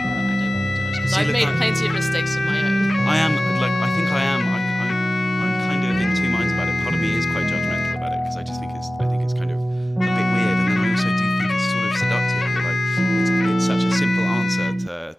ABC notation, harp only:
X:1
M:3/4
L:1/16
Q:1/4=61
K:E
V:1 name="Harp"
z12 | z12 | z6 d e f2 g2 | z12 |
z12 |]
V:2 name="Harp" clef=bass
=C,,2 =G,,2 =C,2 E,4 =G,2 | B,,2 F,2 B,,2 F,2 D2 F,2 | E,,2 B,,2 E,2 G,4 B,2 | B,,4 [F,B,D]8 |
B,,4 [F,B,E]8 |]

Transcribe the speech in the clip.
but I don't want to judge because I've made I, plenty of mistakes of my own. I am like I think I am. I, I'm I'm kind of in two minds about it. Part of me is quite judgmental about it because I just think it's I think it's kind of a bit weird, and then I also do think it's sort of seductive. You're like, it's it's such a simple answer to